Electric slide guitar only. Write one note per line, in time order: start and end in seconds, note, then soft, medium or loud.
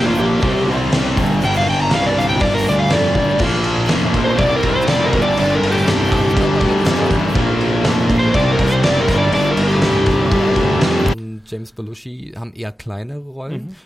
0.08 0.19 F4 medium
0.19 0.67 G4 loud
1.45 1.55 G5 loud
1.57 1.68 F5 loud
1.70 1.80 G5 loud
1.82 1.92 A#5 loud
1.94 2.04 F5 loud
2.06 2.17 D5 medium
2.18 2.29 F5 medium
2.29 2.41 G5 medium
2.41 2.53 D5 medium
2.54 2.66 A#4 medium
2.69 2.79 D5 medium
2.79 2.90 F5 medium
2.93 3.40 D5 loud
4.24 4.39 C5 loud
4.38 4.54 D5 medium
4.56 4.72 A#4 medium
4.71 4.87 C5 loud
4.89 5.05 D5 loud
5.06 5.21 A#4 medium
5.22 5.38 D5 loud
5.39 5.55 D5 loud
5.55 5.71 A#4 loud
5.71 7.15 G4 loud
8.19 8.35 C5 loud
8.35 8.51 D5 medium
8.52 8.67 A#4 loud
8.67 8.83 C5 loud
8.84 9.00 D5 loud
9.01 9.16 A#4 medium
9.18 9.33 D5 medium
9.34 9.50 D5 loud
9.51 9.66 A#4 loud
9.67 11.11 G4 loud